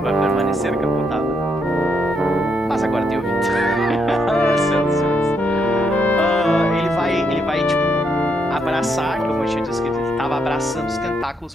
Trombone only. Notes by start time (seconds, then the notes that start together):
0.02 D3
0.28 C3
0.56 A#2
0.82 D3
1.08 C3
1.35 D#3
1.62 D3
1.89 C3
2.16 D3
2.69 C3
3.22 A#2
3.49 A#2
4.29 D3
5.37 G3
6.44 E3
6.98 C#3
7.25 C#3
7.52 D3
8.06 D3
8.32 C3